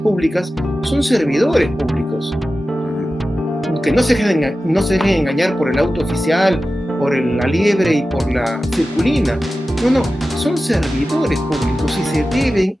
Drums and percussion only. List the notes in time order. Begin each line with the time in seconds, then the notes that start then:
8.20 kick, closed hi-hat
8.46 closed hi-hat
8.63 kick, closed hi-hat
8.72 snare, closed hi-hat
8.99 kick, closed hi-hat
9.16 kick, closed hi-hat
9.25 closed hi-hat
9.42 snare
9.51 closed hi-hat
9.68 kick, closed hi-hat
9.78 snare, closed hi-hat
10.04 kick, closed hi-hat
10.21 snare, closed hi-hat
10.30 closed hi-hat
10.57 closed hi-hat
10.73 kick, closed hi-hat
10.83 snare, closed hi-hat
11.09 closed hi-hat
11.26 kick, closed hi-hat
11.36 closed hi-hat
11.52 snare
11.62 kick, closed hi-hat
11.79 kick, closed hi-hat
11.88 snare, closed hi-hat
12.14 kick, closed hi-hat
12.31 snare, closed hi-hat
12.41 kick, closed hi-hat